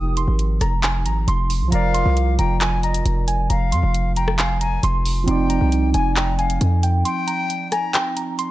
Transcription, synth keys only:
Already playing: D#6
0.17 C6
0.61 A#5
0.84 G#5
1.06 A#5
1.28 C6
1.72 A#5
1.94 C6
2.39 A#5
2.61 G#5
2.84 A#5
3.28 G#5
3.50 A#5
3.72 C6
4.17 A#5
4.39 G#5
4.61 A#5
4.84 C6
5.28 C6
5.50 A#5
5.94 G#5
6.17 G5
6.39 G#5
6.83 G5
7.05 C6
7.27 A#5
7.72 G#5
7.93 G5
8.17 A#5
8.39 C6

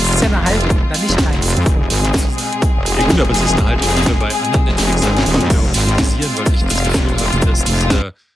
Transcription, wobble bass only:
0.00 F1
0.37 F1
1.09 F1
1.32 F1
1.56 F2
1.66 F1
1.90 G#1
2.77 F1
3.10 F1
3.49 F1
3.82 F1
4.68 F1
4.78 F1
5.02 G#1
5.26 D#1
5.41 F2
5.50 F1
5.74 G#1
6.61 F1
6.94 F1
7.33 F1
7.66 F1

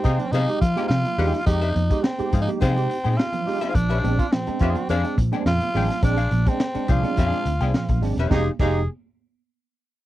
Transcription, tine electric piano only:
0.04 D#4 G4
0.48 G#3 D#4 G4
0.62 F3
0.76 G#3 D#4 G4
0.90 F3
1.18 G#3 D#4 G4
1.33 D#4 G4
1.47 G#3 D#4 G4
1.76 F3
1.90 G#3 D#4 G4
2.18 G#3 D#4 G4
2.32 F3
2.47 G#3 D#4 G4
2.61 F3
2.76 G#3 D#4 G4
2.90 D#4 G4
3.18 D#4 G4
3.34 F3
3.46 G#3 D#4 G4
3.76 A#2 F3
4.03 G#3 C4 D4
4.18 C4 D4
4.32 A#2 F3
4.47 G#3 C4 D4
4.60 C4 D4
5.04 G#3 C4 D4
5.17 A#2 F3
5.32 G#3 C4 D4
5.46 A#2 F3
5.74 G#3 C4 D4
5.89 C4 D4
6.03 G#3 C4 D4
6.31 A#2 F3
6.47 G#3 C4 D4
6.74 G#3 C4 D4
6.88 A#2 F3
7.03 G#3 C4 D4
7.16 A#2 F3
7.30 G#3 C4 D4
7.44 C4 D4
7.73 A#2 F3
8.02 G#3 C4 D4
8.17 C4 D4
8.30 G#3 D#4 G4
8.60 G#3 D#4 G4

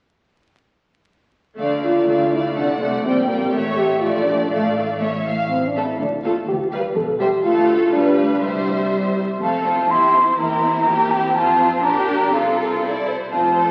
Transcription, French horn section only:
1.84 F4
2.33 E4
2.57 D4
2.82 A3
3.06 C4
3.28 A#3
3.77 G4
4.01 F4
4.24 D4
4.49 A3
5.50 C4
5.68 D4
5.83 E4
6.00 D4
6.25 F4
6.48 G4
6.66 G4
6.81 B4
6.96 A4
7.20 G4
7.44 F4
7.93 D4
8.43 G3

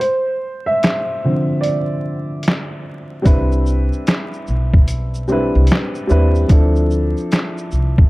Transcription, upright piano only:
0.00 C5
0.66 E5
1.24 D3 F3 C4
1.61 D5
3.22 G3 C4 D4 E4
3.26 B4
5.28 G3 C4 D4 E4
5.32 B4
6.07 G3 C4 D4 E4 B4
6.48 F3 C4 D4 E4
6.52 A4

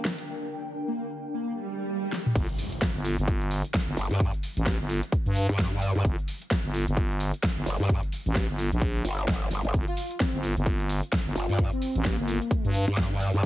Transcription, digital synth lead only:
0.88 A#3
0.97 A#3
1.34 A#3
1.43 A#3
9.88 F4
9.97 F4
10.20 C4
10.34 C4
11.36 F4
11.72 C4
12.05 A#3

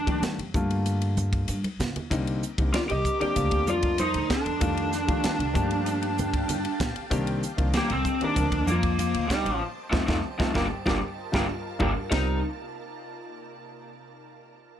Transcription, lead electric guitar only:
Already playing: D4
2.74 F4
2.89 G4
3.22 G4
3.69 F4
4.00 D#4
4.33 D4
7.75 A#3
7.91 C4
8.23 D4
8.67 A#3
9.28 G3
9.91 F3 A3 C4
10.07 F3 A3 C4
10.39 F3 A3 C4
10.55 G3 A#3 D4
10.87 G3 A#3 D4
11.35 G3 A#3 D4
11.80 G3 A#3 D4
12.11 D#4

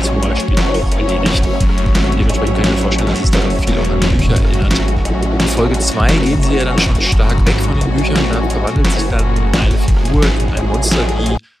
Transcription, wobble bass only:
Already playing: A1
0.57 F#1
0.92 F#1
2.29 A1
3.33 F#1
5.05 A1
6.09 F#1
6.43 F#1
7.81 A1
8.85 F#1
9.54 G#1
10.57 A1

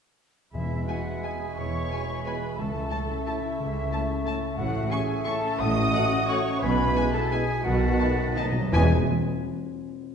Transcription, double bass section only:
0.54 E1
1.57 E1
2.59 C#2
3.58 C#2
4.58 A1
5.60 A1
6.62 B1
7.65 B1
8.73 E1

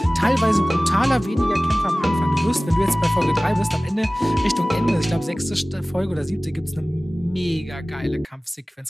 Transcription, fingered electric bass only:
0.03 E2
0.55 E2
1.04 B1
1.55 E2
2.04 E2
2.70 A1
3.22 A1
3.71 E1
4.22 A1
4.71 A1
5.37 F#1
8.04 D2

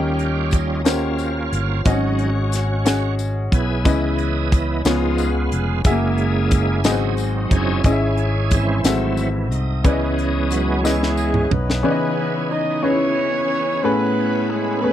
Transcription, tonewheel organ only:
Already playing: G3 A#3 C#4 F4 G4
0.53 D#4
0.85 A#3 C#4 F4
1.85 F#3 C#4 D#4 F#4
3.53 B3 E4 G#4
3.87 E3 B3 D#5
4.54 E4
4.85 F3 G#3 B3 D#4 F4
5.85 C#3 G#3 A#3 E4 G#4
6.85 F#3 C4 D#4
7.52 C#4 E4 G#4
7.86 G#3 C#4 E4
8.54 E3 C4 E4
8.85 F#3 A3 C4 E4
9.51 D#4
9.84 E3 G#3 B3 C#4 D#5
11.85 E3 B3 C#4 G#4
13.83 A3 B4

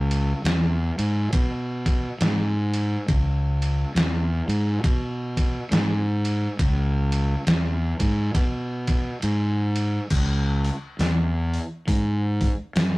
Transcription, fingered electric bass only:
Already playing: C#2
0.44 E2
0.98 G#2
1.33 B2
2.21 G#2
3.08 C#2
3.95 E2
4.48 G#2
4.84 B2
5.71 G#2
6.59 C#2
7.47 E2
8.00 G#2
8.34 B2
9.23 G#2
10.11 C#2
10.99 E2
11.88 G#2
12.76 F#2

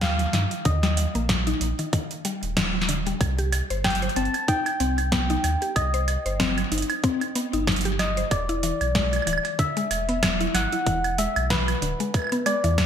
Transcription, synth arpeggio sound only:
0.02 G3
0.33 D#3
0.65 D3
0.83 G3
1.15 A#3
1.47 D#4
1.79 D#3
1.93 D#3
2.25 G3
2.57 D#3
2.89 D3
3.07 G3
3.39 G4
3.70 C5
4.02 C5
4.16 C4
4.48 D#4
4.80 C4
5.12 B3
5.30 D#4
5.62 G4
5.94 C5
6.26 C5
6.40 C4
6.72 D#4
7.04 C4
7.36 B3
7.53 D#4
7.85 G4
8.17 C5
8.49 E4
8.63 E3
8.95 G#3
9.27 E3
9.59 D3
9.77 G#3
10.09 B3
10.41 E4
10.73 E4
10.87 E3
11.18 G#3
11.50 E3
11.82 D3
12.00 G#3
12.32 B3
12.46 G#3
12.64 E3

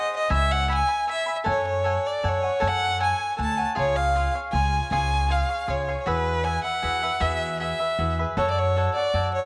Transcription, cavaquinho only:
Already playing: G#4 C5 D#5 F#5
0.29 C#5 E5 G#5 B5
0.68 C#5 E5 G#5 B5
0.88 E5 G#5 B5
1.07 C#5 E5 G#5 B5
1.26 E5 G#5 B5
1.44 A4 C#5 F#5 G#5
1.84 A4 C#5 F#5 G#5
2.23 A4 C#5 F#5 G#5
2.42 C#5 F#5 G#5
2.60 A4 C#5 F#5 G#5
2.99 A4 C#5 F#5 G#5
3.37 A4 C#5 F#5 G#5
3.57 C#5 F#5 G#5
3.75 F4 G#4 C#5 F5
4.15 F4 G#4 C#5 F5
4.35 G#4 C#5 F5
4.53 F4 G#4 C#5 F5
4.92 F4 G#4 C#5 F5
5.28 F4 G#4 C#5 F5
5.49 G#4 C#5 F5
5.67 F4 G#4 C#5 F5
5.88 G#4 C#5 F5
6.06 F#4 G#4 B4 E5
6.44 F#4 G#4 B4 E5
6.64 G#4 B4 E5
6.82 F#4 G#4 B4 E5
7.03 G#4 B4 E5
7.20 F#4 G#4 B4 E5
7.60 F#4 G#4 B4 E5
7.79 G#4 B4 E5
7.98 F#4 G#4 B4 E5
8.19 G#4 B4 E5
8.37 F#4 A4 C#5 F#5
8.76 F#4 A4 C#5 F#5
8.96 A4 C#5 F#5
9.14 F#4 A4 C#5 F#5

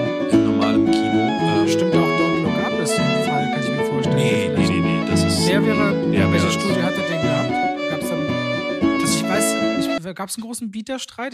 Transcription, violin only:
Already playing: D5
0.61 E5
0.86 F#5
1.29 G#5
1.68 B4
1.95 C#5
2.48 D5
2.89 E5
3.27 F#5
3.53 D5
3.79 A4
4.07 B4
4.59 C#5
5.02 E5
5.40 A4
5.65 C#5
5.91 B4
6.19 C#5
6.70 D5
7.12 E5
7.51 F#5
7.77 D5
8.05 D5
8.83 C#5
9.24 E5
9.88 E5

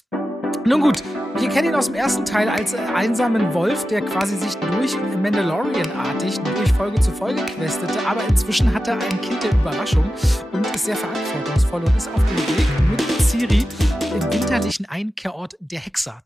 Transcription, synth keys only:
0.12 G3 B3 D4 E4 F#4
0.43 G3 B3 D4 E4 F#4
0.73 G3 B3 D4 E4 F#4
1.04 G3 B3 D4 E4 F#4
1.34 G3 B3 D4 E4 G4
1.75 G3 B3 D4 E4 F#4
2.06 G3 B3 D4 E4 F#4
2.36 G3 B3 D4 E4 F#4
2.67 G3 B3 D4 E4 F#4
2.97 G3 B3 D4 E4 G4
3.38 G3 C4 D4 E4 A4
3.69 G3 C4 D4 E4 A4
3.99 G3 C4 D4 E4 A4
4.30 G3 C4 D4 E4 A4
4.61 G3 C4 D4 E4 B4
5.02 G3 C4 D4 E4 A4
5.32 G3 C4 D4 E4 A4
5.63 G3 C4 D4 E4 A4
5.94 G3 C4 D4 E4 A4
6.14 G3 C4 D4 E4 A4
6.34 G3 C4 D4 E4 C5
6.45 G3 B3 D4 F#4 B4
6.65 G3 B3 D4 F#4 A4
6.96 G3 B3 D4 F#4 A4
7.26 G3 B3 D4 F#4 A4
7.57 G3 B3 D4 F#4 A4
7.87 G3 B3 D4 F#4 B4
8.28 G3 B3 D4 F#4 A4
8.59 G3 B3 D4 F#4 A4
8.89 G3 B3 D4 F#4 A4
9.20 G3 B3 D4 F#4 A4
9.50 G3 B3 D4 F#4 B4
9.91 A3 C4 E4 G4 B4
10.22 A3 C4 E4 G4 B4
10.52 A3 C4 E4 G4 B4
10.83 A3 C4 E4 G4 B4
11.14 A3 C4 E4 G4 C5
11.54 A3 C4 E4 G4 B4
11.85 A3 C4 E4 G4 B4
12.16 A3 C4 E4 G4 B4
12.47 A3 C4 E4 G4 B4
12.67 A3 C4 E4 G4 B4
12.88 A3 C4 E4 G4 D5
12.98 A3 C4 E4 G4 C5
13.18 G3 D4 E4 F#4 B4
13.49 G3 D4 E4 F#4 B4
13.79 G3 D4 E4 F#4 B4
14.10 G3 D4 E4 F#4 B4
14.40 G3 D4 E4 F#4 D5

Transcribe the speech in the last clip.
Nun gut, wir kennen ihn aus dem ersten Teil als äh, einsamen Wolf, der quasi sich durch Mandalorian-artig durch Folge zu Folge questete, aber inzwischen hat er ein Kind der Überraschung und ist sehr verantwortungsvoll und ist auf dem Weg mit Ciri im winterlichen Einkehrort der Hexer.